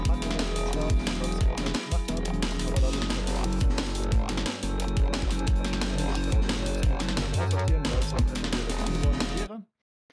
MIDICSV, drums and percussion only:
0, 0, Header, 1, 2, 480
1, 0, Start_track
1, 0, Key_signature, 3, "minor"
1, 0, Tempo, 338983
1, 74, Time_signature, 4, 2, 24, 8
1, 13421, End_track
2, 0, Start_track
2, 0, Title_t, "Drums"
2, 70, Note_on_c, 9, 42, 84
2, 73, Note_off_c, 9, 42, 0
2, 73, Note_on_c, 9, 36, 109
2, 73, Note_on_c, 9, 42, 99
2, 194, Note_off_c, 9, 42, 0
2, 194, Note_on_c, 9, 42, 46
2, 215, Note_off_c, 9, 36, 0
2, 313, Note_off_c, 9, 42, 0
2, 313, Note_on_c, 9, 40, 38
2, 313, Note_on_c, 9, 42, 74
2, 319, Note_off_c, 9, 42, 0
2, 319, Note_on_c, 9, 42, 65
2, 433, Note_off_c, 9, 40, 0
2, 433, Note_off_c, 9, 42, 0
2, 433, Note_on_c, 9, 40, 56
2, 433, Note_on_c, 9, 42, 39
2, 550, Note_on_c, 9, 38, 122
2, 553, Note_off_c, 9, 42, 0
2, 553, Note_on_c, 9, 42, 89
2, 554, Note_off_c, 9, 38, 0
2, 554, Note_off_c, 9, 42, 0
2, 554, Note_on_c, 9, 38, 114
2, 554, Note_on_c, 9, 42, 94
2, 575, Note_off_c, 9, 40, 0
2, 695, Note_off_c, 9, 38, 0
2, 695, Note_off_c, 9, 42, 0
2, 786, Note_on_c, 9, 42, 73
2, 793, Note_on_c, 9, 46, 80
2, 924, Note_on_c, 9, 38, 48
2, 928, Note_off_c, 9, 42, 0
2, 935, Note_off_c, 9, 46, 0
2, 1029, Note_on_c, 9, 46, 73
2, 1033, Note_on_c, 9, 42, 95
2, 1065, Note_off_c, 9, 38, 0
2, 1153, Note_off_c, 9, 42, 0
2, 1153, Note_on_c, 9, 42, 39
2, 1170, Note_off_c, 9, 46, 0
2, 1273, Note_off_c, 9, 42, 0
2, 1273, Note_on_c, 9, 36, 109
2, 1273, Note_on_c, 9, 42, 71
2, 1276, Note_off_c, 9, 42, 0
2, 1276, Note_on_c, 9, 42, 68
2, 1391, Note_on_c, 9, 38, 61
2, 1415, Note_off_c, 9, 36, 0
2, 1417, Note_off_c, 9, 42, 0
2, 1513, Note_off_c, 9, 38, 0
2, 1513, Note_on_c, 9, 38, 117
2, 1513, Note_on_c, 9, 42, 92
2, 1515, Note_off_c, 9, 42, 0
2, 1515, Note_on_c, 9, 42, 89
2, 1517, Note_off_c, 9, 38, 0
2, 1517, Note_on_c, 9, 38, 127
2, 1632, Note_off_c, 9, 38, 0
2, 1632, Note_on_c, 9, 38, 57
2, 1633, Note_off_c, 9, 42, 0
2, 1633, Note_on_c, 9, 42, 38
2, 1753, Note_off_c, 9, 42, 0
2, 1753, Note_on_c, 9, 42, 61
2, 1753, Note_on_c, 9, 46, 79
2, 1773, Note_off_c, 9, 38, 0
2, 1873, Note_off_c, 9, 42, 0
2, 1873, Note_on_c, 9, 42, 40
2, 1895, Note_off_c, 9, 46, 0
2, 1993, Note_off_c, 9, 42, 0
2, 1993, Note_on_c, 9, 36, 116
2, 1993, Note_on_c, 9, 42, 102
2, 1995, Note_off_c, 9, 42, 0
2, 1995, Note_on_c, 9, 42, 83
2, 2135, Note_off_c, 9, 36, 0
2, 2136, Note_off_c, 9, 42, 0
2, 2233, Note_on_c, 9, 40, 39
2, 2233, Note_on_c, 9, 42, 76
2, 2240, Note_off_c, 9, 42, 0
2, 2240, Note_on_c, 9, 42, 67
2, 2242, Note_on_c, 9, 38, 53
2, 2353, Note_off_c, 9, 40, 0
2, 2353, Note_off_c, 9, 42, 0
2, 2353, Note_on_c, 9, 40, 59
2, 2353, Note_on_c, 9, 42, 41
2, 2383, Note_off_c, 9, 38, 0
2, 2464, Note_off_c, 9, 42, 0
2, 2464, Note_on_c, 9, 42, 96
2, 2465, Note_on_c, 9, 38, 120
2, 2473, Note_off_c, 9, 38, 0
2, 2473, Note_off_c, 9, 42, 0
2, 2473, Note_on_c, 9, 38, 119
2, 2473, Note_on_c, 9, 42, 100
2, 2495, Note_off_c, 9, 40, 0
2, 2615, Note_off_c, 9, 38, 0
2, 2615, Note_off_c, 9, 42, 0
2, 2707, Note_on_c, 9, 42, 68
2, 2713, Note_on_c, 9, 36, 60
2, 2713, Note_on_c, 9, 46, 82
2, 2849, Note_off_c, 9, 42, 0
2, 2855, Note_off_c, 9, 36, 0
2, 2855, Note_off_c, 9, 46, 0
2, 2946, Note_on_c, 9, 42, 92
2, 2953, Note_off_c, 9, 42, 0
2, 2953, Note_on_c, 9, 42, 100
2, 3074, Note_off_c, 9, 42, 0
2, 3074, Note_on_c, 9, 42, 40
2, 3186, Note_off_c, 9, 42, 0
2, 3186, Note_on_c, 9, 42, 88
2, 3194, Note_off_c, 9, 42, 0
2, 3194, Note_on_c, 9, 42, 72
2, 3306, Note_off_c, 9, 42, 0
2, 3306, Note_on_c, 9, 42, 40
2, 3434, Note_off_c, 9, 42, 0
2, 3434, Note_on_c, 9, 38, 119
2, 3434, Note_on_c, 9, 42, 95
2, 3440, Note_off_c, 9, 42, 0
2, 3440, Note_on_c, 9, 42, 58
2, 3550, Note_off_c, 9, 42, 0
2, 3550, Note_on_c, 9, 42, 85
2, 3554, Note_off_c, 9, 38, 0
2, 3554, Note_off_c, 9, 42, 0
2, 3554, Note_on_c, 9, 38, 35
2, 3554, Note_on_c, 9, 42, 37
2, 3668, Note_off_c, 9, 42, 0
2, 3668, Note_on_c, 9, 42, 36
2, 3674, Note_on_c, 9, 40, 34
2, 3674, Note_on_c, 9, 46, 81
2, 3695, Note_off_c, 9, 38, 0
2, 3787, Note_off_c, 9, 42, 0
2, 3787, Note_on_c, 9, 42, 61
2, 3794, Note_off_c, 9, 42, 0
2, 3794, Note_on_c, 9, 42, 38
2, 3815, Note_off_c, 9, 40, 0
2, 3815, Note_off_c, 9, 46, 0
2, 3912, Note_off_c, 9, 42, 0
2, 3912, Note_on_c, 9, 42, 85
2, 3914, Note_off_c, 9, 42, 0
2, 3914, Note_on_c, 9, 36, 120
2, 3914, Note_on_c, 9, 42, 98
2, 3914, Note_on_c, 9, 49, 77
2, 4041, Note_off_c, 9, 42, 0
2, 4041, Note_on_c, 9, 42, 47
2, 4055, Note_off_c, 9, 36, 0
2, 4055, Note_off_c, 9, 49, 0
2, 4147, Note_off_c, 9, 42, 0
2, 4147, Note_on_c, 9, 42, 69
2, 4154, Note_off_c, 9, 42, 0
2, 4154, Note_on_c, 9, 40, 41
2, 4154, Note_on_c, 9, 42, 78
2, 4274, Note_off_c, 9, 40, 0
2, 4274, Note_off_c, 9, 42, 0
2, 4274, Note_on_c, 9, 40, 60
2, 4274, Note_on_c, 9, 42, 40
2, 4384, Note_on_c, 9, 38, 127
2, 4394, Note_off_c, 9, 38, 0
2, 4394, Note_off_c, 9, 42, 0
2, 4394, Note_on_c, 9, 38, 119
2, 4394, Note_on_c, 9, 42, 100
2, 4398, Note_off_c, 9, 42, 0
2, 4398, Note_on_c, 9, 42, 100
2, 4415, Note_off_c, 9, 40, 0
2, 4535, Note_off_c, 9, 38, 0
2, 4539, Note_off_c, 9, 42, 0
2, 4634, Note_on_c, 9, 46, 78
2, 4638, Note_on_c, 9, 38, 112
2, 4642, Note_on_c, 9, 42, 79
2, 4750, Note_off_c, 9, 42, 0
2, 4750, Note_on_c, 9, 42, 82
2, 4758, Note_off_c, 9, 38, 0
2, 4758, Note_on_c, 9, 38, 103
2, 4775, Note_off_c, 9, 46, 0
2, 4873, Note_off_c, 9, 42, 0
2, 4873, Note_on_c, 9, 42, 90
2, 4881, Note_on_c, 9, 46, 73
2, 4900, Note_off_c, 9, 38, 0
2, 4994, Note_off_c, 9, 42, 0
2, 4994, Note_on_c, 9, 42, 39
2, 5023, Note_off_c, 9, 46, 0
2, 5100, Note_off_c, 9, 42, 0
2, 5100, Note_on_c, 9, 42, 66
2, 5113, Note_on_c, 9, 36, 111
2, 5114, Note_off_c, 9, 42, 0
2, 5114, Note_on_c, 9, 42, 67
2, 5229, Note_on_c, 9, 38, 62
2, 5255, Note_off_c, 9, 36, 0
2, 5255, Note_off_c, 9, 42, 0
2, 5349, Note_on_c, 9, 42, 92
2, 5354, Note_off_c, 9, 38, 0
2, 5354, Note_off_c, 9, 42, 0
2, 5354, Note_on_c, 9, 38, 124
2, 5354, Note_on_c, 9, 42, 96
2, 5366, Note_off_c, 9, 38, 0
2, 5366, Note_on_c, 9, 38, 107
2, 5474, Note_off_c, 9, 38, 0
2, 5474, Note_off_c, 9, 42, 0
2, 5474, Note_on_c, 9, 38, 59
2, 5474, Note_on_c, 9, 42, 39
2, 5593, Note_off_c, 9, 42, 0
2, 5593, Note_on_c, 9, 42, 61
2, 5594, Note_on_c, 9, 46, 78
2, 5616, Note_off_c, 9, 38, 0
2, 5714, Note_off_c, 9, 42, 0
2, 5714, Note_on_c, 9, 42, 37
2, 5735, Note_off_c, 9, 46, 0
2, 5833, Note_on_c, 9, 36, 123
2, 5834, Note_off_c, 9, 42, 0
2, 5834, Note_on_c, 9, 42, 95
2, 5846, Note_off_c, 9, 42, 0
2, 5846, Note_on_c, 9, 42, 88
2, 5975, Note_off_c, 9, 36, 0
2, 5987, Note_off_c, 9, 42, 0
2, 6074, Note_on_c, 9, 40, 43
2, 6074, Note_on_c, 9, 42, 76
2, 6075, Note_off_c, 9, 42, 0
2, 6075, Note_on_c, 9, 38, 51
2, 6075, Note_on_c, 9, 42, 73
2, 6193, Note_off_c, 9, 40, 0
2, 6193, Note_off_c, 9, 42, 0
2, 6193, Note_on_c, 9, 40, 61
2, 6193, Note_on_c, 9, 42, 38
2, 6217, Note_off_c, 9, 38, 0
2, 6313, Note_off_c, 9, 42, 0
2, 6313, Note_on_c, 9, 38, 127
2, 6313, Note_on_c, 9, 42, 100
2, 6314, Note_off_c, 9, 38, 0
2, 6314, Note_on_c, 9, 38, 123
2, 6315, Note_off_c, 9, 42, 0
2, 6315, Note_on_c, 9, 42, 90
2, 6335, Note_off_c, 9, 40, 0
2, 6455, Note_off_c, 9, 38, 0
2, 6456, Note_off_c, 9, 42, 0
2, 6552, Note_on_c, 9, 42, 71
2, 6553, Note_on_c, 9, 46, 76
2, 6694, Note_off_c, 9, 42, 0
2, 6695, Note_off_c, 9, 46, 0
2, 6793, Note_on_c, 9, 42, 90
2, 6795, Note_off_c, 9, 42, 0
2, 6795, Note_on_c, 9, 42, 91
2, 6913, Note_off_c, 9, 42, 0
2, 6913, Note_on_c, 9, 42, 39
2, 7033, Note_off_c, 9, 42, 0
2, 7033, Note_on_c, 9, 42, 64
2, 7034, Note_off_c, 9, 42, 0
2, 7034, Note_on_c, 9, 36, 116
2, 7034, Note_on_c, 9, 42, 71
2, 7175, Note_off_c, 9, 36, 0
2, 7176, Note_off_c, 9, 42, 0
2, 7263, Note_on_c, 9, 38, 119
2, 7273, Note_off_c, 9, 38, 0
2, 7273, Note_on_c, 9, 38, 127
2, 7273, Note_on_c, 9, 42, 93
2, 7286, Note_off_c, 9, 42, 0
2, 7286, Note_on_c, 9, 42, 77
2, 7389, Note_off_c, 9, 38, 0
2, 7389, Note_on_c, 9, 38, 55
2, 7393, Note_off_c, 9, 38, 0
2, 7393, Note_off_c, 9, 42, 0
2, 7393, Note_on_c, 9, 38, 38
2, 7393, Note_on_c, 9, 42, 37
2, 7394, Note_on_c, 9, 36, 63
2, 7514, Note_on_c, 9, 40, 36
2, 7514, Note_on_c, 9, 46, 78
2, 7522, Note_off_c, 9, 42, 0
2, 7522, Note_on_c, 9, 42, 61
2, 7535, Note_off_c, 9, 36, 0
2, 7535, Note_off_c, 9, 38, 0
2, 7634, Note_off_c, 9, 42, 0
2, 7634, Note_on_c, 9, 42, 37
2, 7655, Note_off_c, 9, 40, 0
2, 7655, Note_off_c, 9, 46, 0
2, 7741, Note_off_c, 9, 42, 0
2, 7741, Note_on_c, 9, 42, 82
2, 7754, Note_off_c, 9, 42, 0
2, 7754, Note_on_c, 9, 36, 127
2, 7754, Note_on_c, 9, 42, 96
2, 7866, Note_off_c, 9, 42, 0
2, 7866, Note_on_c, 9, 42, 45
2, 7895, Note_off_c, 9, 36, 0
2, 7993, Note_off_c, 9, 42, 0
2, 7993, Note_on_c, 9, 40, 41
2, 7993, Note_on_c, 9, 42, 68
2, 7998, Note_off_c, 9, 42, 0
2, 7998, Note_on_c, 9, 42, 78
2, 8114, Note_off_c, 9, 40, 0
2, 8114, Note_off_c, 9, 42, 0
2, 8114, Note_on_c, 9, 40, 58
2, 8114, Note_on_c, 9, 42, 39
2, 8231, Note_on_c, 9, 38, 112
2, 8233, Note_off_c, 9, 38, 0
2, 8233, Note_off_c, 9, 42, 0
2, 8233, Note_on_c, 9, 38, 127
2, 8233, Note_on_c, 9, 42, 96
2, 8255, Note_off_c, 9, 40, 0
2, 8375, Note_off_c, 9, 38, 0
2, 8375, Note_off_c, 9, 42, 0
2, 8473, Note_on_c, 9, 46, 80
2, 8481, Note_on_c, 9, 42, 73
2, 8601, Note_on_c, 9, 38, 50
2, 8615, Note_off_c, 9, 46, 0
2, 8622, Note_off_c, 9, 42, 0
2, 8713, Note_on_c, 9, 42, 86
2, 8717, Note_on_c, 9, 46, 78
2, 8743, Note_off_c, 9, 38, 0
2, 8833, Note_off_c, 9, 42, 0
2, 8833, Note_on_c, 9, 42, 37
2, 8858, Note_off_c, 9, 46, 0
2, 8951, Note_off_c, 9, 42, 0
2, 8951, Note_on_c, 9, 42, 71
2, 8953, Note_off_c, 9, 42, 0
2, 8953, Note_on_c, 9, 42, 68
2, 8954, Note_on_c, 9, 36, 118
2, 9078, Note_on_c, 9, 38, 62
2, 9095, Note_off_c, 9, 36, 0
2, 9095, Note_off_c, 9, 42, 0
2, 9193, Note_off_c, 9, 38, 0
2, 9193, Note_on_c, 9, 38, 125
2, 9193, Note_on_c, 9, 42, 89
2, 9195, Note_off_c, 9, 42, 0
2, 9195, Note_on_c, 9, 42, 87
2, 9196, Note_off_c, 9, 38, 0
2, 9196, Note_on_c, 9, 38, 108
2, 9313, Note_off_c, 9, 42, 0
2, 9313, Note_on_c, 9, 42, 37
2, 9324, Note_off_c, 9, 38, 0
2, 9324, Note_on_c, 9, 38, 57
2, 9429, Note_off_c, 9, 42, 0
2, 9429, Note_on_c, 9, 42, 61
2, 9433, Note_on_c, 9, 46, 78
2, 9466, Note_off_c, 9, 38, 0
2, 9553, Note_off_c, 9, 42, 0
2, 9553, Note_on_c, 9, 42, 36
2, 9575, Note_off_c, 9, 46, 0
2, 9673, Note_off_c, 9, 42, 0
2, 9673, Note_on_c, 9, 36, 127
2, 9673, Note_on_c, 9, 42, 90
2, 9674, Note_off_c, 9, 42, 0
2, 9674, Note_on_c, 9, 42, 93
2, 9815, Note_off_c, 9, 36, 0
2, 9816, Note_off_c, 9, 42, 0
2, 9906, Note_on_c, 9, 42, 65
2, 9913, Note_off_c, 9, 42, 0
2, 9913, Note_on_c, 9, 40, 39
2, 9913, Note_on_c, 9, 42, 72
2, 9914, Note_on_c, 9, 38, 53
2, 10033, Note_off_c, 9, 40, 0
2, 10033, Note_off_c, 9, 42, 0
2, 10033, Note_on_c, 9, 40, 58
2, 10033, Note_on_c, 9, 42, 38
2, 10055, Note_off_c, 9, 38, 0
2, 10153, Note_off_c, 9, 42, 0
2, 10153, Note_on_c, 9, 38, 127
2, 10153, Note_on_c, 9, 42, 87
2, 10156, Note_off_c, 9, 42, 0
2, 10156, Note_on_c, 9, 42, 93
2, 10167, Note_off_c, 9, 38, 0
2, 10167, Note_on_c, 9, 38, 122
2, 10175, Note_off_c, 9, 40, 0
2, 10297, Note_off_c, 9, 42, 0
2, 10308, Note_off_c, 9, 38, 0
2, 10383, Note_on_c, 9, 42, 75
2, 10393, Note_on_c, 9, 46, 82
2, 10525, Note_off_c, 9, 42, 0
2, 10534, Note_off_c, 9, 46, 0
2, 10630, Note_on_c, 9, 42, 94
2, 10633, Note_off_c, 9, 42, 0
2, 10633, Note_on_c, 9, 42, 83
2, 10753, Note_off_c, 9, 42, 0
2, 10753, Note_on_c, 9, 42, 37
2, 10873, Note_off_c, 9, 42, 0
2, 10873, Note_on_c, 9, 36, 114
2, 10873, Note_on_c, 9, 42, 64
2, 10874, Note_off_c, 9, 42, 0
2, 10874, Note_on_c, 9, 42, 74
2, 11015, Note_off_c, 9, 36, 0
2, 11016, Note_off_c, 9, 42, 0
2, 11110, Note_on_c, 9, 38, 122
2, 11113, Note_off_c, 9, 38, 0
2, 11113, Note_on_c, 9, 38, 123
2, 11113, Note_on_c, 9, 42, 87
2, 11116, Note_off_c, 9, 42, 0
2, 11116, Note_on_c, 9, 42, 83
2, 11233, Note_off_c, 9, 38, 0
2, 11233, Note_off_c, 9, 42, 0
2, 11233, Note_on_c, 9, 36, 67
2, 11233, Note_on_c, 9, 38, 37
2, 11233, Note_on_c, 9, 42, 36
2, 11350, Note_off_c, 9, 42, 0
2, 11350, Note_on_c, 9, 42, 69
2, 11353, Note_on_c, 9, 40, 33
2, 11353, Note_on_c, 9, 46, 82
2, 11375, Note_off_c, 9, 36, 0
2, 11375, Note_off_c, 9, 38, 0
2, 11473, Note_off_c, 9, 42, 0
2, 11473, Note_on_c, 9, 42, 35
2, 11494, Note_off_c, 9, 40, 0
2, 11494, Note_off_c, 9, 46, 0
2, 11589, Note_off_c, 9, 42, 0
2, 11589, Note_on_c, 9, 42, 82
2, 11593, Note_off_c, 9, 42, 0
2, 11593, Note_on_c, 9, 36, 122
2, 11593, Note_on_c, 9, 42, 87
2, 11716, Note_off_c, 9, 42, 0
2, 11716, Note_on_c, 9, 42, 48
2, 11735, Note_off_c, 9, 36, 0
2, 11824, Note_off_c, 9, 42, 0
2, 11824, Note_on_c, 9, 42, 68
2, 11833, Note_off_c, 9, 42, 0
2, 11833, Note_on_c, 9, 40, 35
2, 11833, Note_on_c, 9, 42, 69
2, 11953, Note_off_c, 9, 40, 0
2, 11953, Note_off_c, 9, 42, 0
2, 11953, Note_on_c, 9, 40, 55
2, 11953, Note_on_c, 9, 42, 35
2, 12073, Note_off_c, 9, 42, 0
2, 12073, Note_on_c, 9, 38, 119
2, 12073, Note_on_c, 9, 42, 88
2, 12076, Note_off_c, 9, 38, 0
2, 12076, Note_on_c, 9, 38, 120
2, 12080, Note_off_c, 9, 42, 0
2, 12080, Note_on_c, 9, 42, 91
2, 12095, Note_off_c, 9, 40, 0
2, 12218, Note_off_c, 9, 38, 0
2, 12222, Note_off_c, 9, 42, 0
2, 12310, Note_on_c, 9, 38, 119
2, 12313, Note_on_c, 9, 46, 88
2, 12317, Note_on_c, 9, 42, 80
2, 12438, Note_off_c, 9, 42, 0
2, 12438, Note_on_c, 9, 42, 82
2, 12439, Note_off_c, 9, 38, 0
2, 12439, Note_on_c, 9, 38, 103
2, 12455, Note_off_c, 9, 46, 0
2, 12551, Note_on_c, 9, 46, 87
2, 12553, Note_off_c, 9, 42, 0
2, 12553, Note_on_c, 9, 42, 84
2, 12581, Note_off_c, 9, 38, 0
2, 12673, Note_off_c, 9, 42, 0
2, 12673, Note_on_c, 9, 42, 37
2, 12692, Note_off_c, 9, 46, 0
2, 12790, Note_off_c, 9, 42, 0
2, 12790, Note_on_c, 9, 42, 64
2, 12793, Note_off_c, 9, 42, 0
2, 12793, Note_on_c, 9, 36, 105
2, 12793, Note_on_c, 9, 42, 66
2, 12913, Note_on_c, 9, 38, 65
2, 12934, Note_off_c, 9, 42, 0
2, 12935, Note_off_c, 9, 36, 0
2, 13033, Note_off_c, 9, 38, 0
2, 13033, Note_on_c, 9, 38, 119
2, 13033, Note_on_c, 9, 42, 86
2, 13037, Note_off_c, 9, 38, 0
2, 13037, Note_on_c, 9, 38, 112
2, 13040, Note_off_c, 9, 42, 0
2, 13040, Note_on_c, 9, 42, 89
2, 13153, Note_off_c, 9, 42, 0
2, 13153, Note_on_c, 9, 42, 36
2, 13158, Note_off_c, 9, 38, 0
2, 13158, Note_on_c, 9, 38, 52
2, 13273, Note_on_c, 9, 46, 83
2, 13277, Note_off_c, 9, 42, 0
2, 13277, Note_on_c, 9, 42, 70
2, 13300, Note_off_c, 9, 38, 0
2, 13415, Note_off_c, 9, 46, 0
2, 13419, Note_off_c, 9, 42, 0
2, 13421, End_track
0, 0, End_of_file